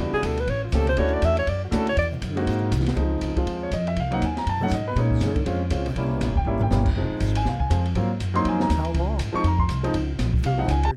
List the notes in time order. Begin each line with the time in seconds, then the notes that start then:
Already playing: E2
0.00 G3 B3 D4 E4 F#4
0.13 G#4, muted upright bass stroke
0.23 D2 A4, kick, hi-hat pedal, ride
0.37 B4, ride
0.47 A1 C#5, kick, ride
0.65 F4
0.72 C#2 A3 C4 C#4 F4 G4 A4, kick, hi-hat pedal, ride
0.87 C5, ride
0.97 D2 A3 C#4 D4 E4 F#4 C#5, kick, ride
1.14 D5
1.22 E2 E5, kick, hi-hat pedal, ride
1.37 C#5, ride
1.47 F#2 D5, kick, ride
1.64 F#4
1.71 D2 A3 C#4 D4 E4 F#4, kick, hi-hat pedal, ride
1.75 A4
1.87 C#5, ride
1.96 E2 D5, kick, ride
2.22 F#2, kick, hi-hat pedal, ride
2.36 G#3 A#3 C4 D#4 F#4, ride
2.47 G#2, kick, ride
2.72 C2, kick, hi-hat pedal, ride
2.80 snare
2.86 snare, ride
2.96 C#2 F3 G#3 C4 D#4, kick, ride
3.21 C#2, kick, hi-hat pedal, ride
3.36 F3 G#3 C4 F4, muted upright bass stroke, kick, ride
3.46 D#2, kick, ride
3.63 C#5
3.71 F2 D#5, kick, hi-hat pedal, ride
3.87 E5, ride
3.96 C2 F5, kick, ride
4.11 F#3 A#3 C4 D#4 F#5, ride
4.21 D#2 G#5, kick, hi-hat pedal, ride
4.37 A#5, snare, ride
4.46 F#2 A5, kick, ride
4.61 F#3 A3 C#4 D#4 F#5
4.71 G#2 D#5, kick, hi-hat pedal, ride
4.88 B4
4.96 A#2 G#3 A#3 C#4 D#4 C#5, kick, ride
5.11 kick
5.20 F#2, snare, hi-hat pedal, ride
5.36 kick, ride
5.46 F2 G#3 C4 C#4 F4, ride
5.70 C#2 G#3 C4 C#4 F4, kick, hi-hat pedal, ride
5.86 ride
5.95 C2 G3 A#3 C#4 E4, kick, ride
6.20 A#1, kick, snare, hi-hat pedal, ride
6.29 G1
6.36 E1 G5, kick
6.45 G#1 G3 A#3 C#4 E4 E5
6.61 G5, floor tom
6.70 G1 G3 A#3 C#4 E4, snare, hi-hat pedal
6.86 kick, crash
6.95 F1 F3 G#3 C4 D#4
7.10 muted upright bass stroke
7.20 G#1, kick, hi-hat pedal, ride
7.35 G#5, ride
7.45 C2 F5, kick, snare
7.60 G#5, kick
7.70 F2 F3 G#3 C4 F4, kick, hi-hat pedal, ride
7.85 ride
7.95 G#2 F#3 A#3 C4 F4, kick, ride
8.20 F#2, kick, hi-hat pedal, ride
8.34 F#3 A#3 C4 D#4 C6, ride
8.45 F2 G#5, kick, ride
8.60 A#5, snare
8.69 D#2, kick, hi-hat pedal, ride
8.85 ride
8.94 C#2, kick, ride
9.19 G#2, kick, hi-hat pedal, ride
9.33 F3 G#3 C4 D#4 C#6, muted upright bass stroke
9.44 F2 A#5, kick, ride
9.59 C6, kick
9.69 C2, kick, hi-hat pedal, ride
9.83 F3 G#3 C4 D#4, ride
9.93 C#2, kick, ride
10.19 A#1, kick, snare, hi-hat pedal, ride
10.34 kick
10.43 C2 F5, ride
10.58 F3 G#3 C4 D#4 F#5
10.68 C#2 G#5, kick, hi-hat pedal, ride
10.83 A5, ride